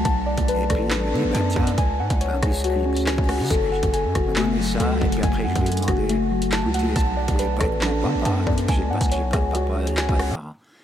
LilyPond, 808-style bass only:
\new Staff \with { instrumentName = "808-style bass" } { \clef bass \time 4/4 \key fis \minor \tempo 4 = 139 b,,8. b,,8. a,,4 d16 a,,16 fis,8 fis,8 | cis,8 gis,16 cis,8 b,,16 cis,4~ cis,16 d,16 cis,16 cis,8 cis16 | fis,,8. fis,,8 fis,16 fis,,4. cis,8 fis,,8 | fis,,8 fis,16 fis,8. fis,,4.~ fis,,16 cis,8. |
b,,8. b,,8. a,,4 d16 a,,16 fis,8 fis,8 | cis,8 gis,16 cis,8 b,,16 cis,4~ cis,16 d,16 cis,16 cis,8 cis16 | }